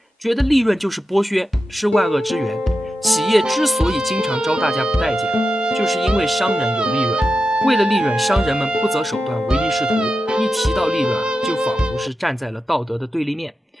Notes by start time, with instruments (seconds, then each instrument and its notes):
0.40 kick
1.53 steel-string acoustic guitar F2, kick
1.92 steel-string acoustic guitar A4
2.30 steel-string acoustic guitar C4
2.66 steel-string acoustic guitar F3, kick
3.05 steel-string acoustic guitar A3, harmonica A4
3.43 steel-string acoustic guitar C4, harmonica G4 A4 C5
3.81 steel-string acoustic guitar F2, harmonica C5, kick
4.18 steel-string acoustic guitar A4
4.35 harmonica A#4
4.57 steel-string acoustic guitar C4, harmonica D#5
4.94 steel-string acoustic guitar F3, harmonica F5, kick
5.34 steel-string acoustic guitar A3
5.71 steel-string acoustic guitar C4
6.07 steel-string acoustic guitar F2, harmonica F5, kick
6.48 steel-string acoustic guitar A4
6.83 steel-string acoustic guitar C4, harmonica D#5
7.21 steel-string acoustic guitar F3, harmonica A5, kick
7.61 steel-string acoustic guitar A3
7.97 steel-string acoustic guitar C4, harmonica G#5
8.34 steel-string acoustic guitar F2, harmonica F5, kick
8.74 steel-string acoustic guitar A4
9.13 steel-string acoustic guitar C4
9.51 steel-string acoustic guitar F3, harmonica F5, kick
9.90 steel-string acoustic guitar A3
10.04 harmonica D#5
10.28 steel-string acoustic guitar C4, harmonica G4 A4 C5
10.57 harmonica B4
10.65 steel-string acoustic guitar F2, harmonica C5, kick
11.03 steel-string acoustic guitar A4
11.43 steel-string acoustic guitar C4
11.79 steel-string acoustic guitar F3, kick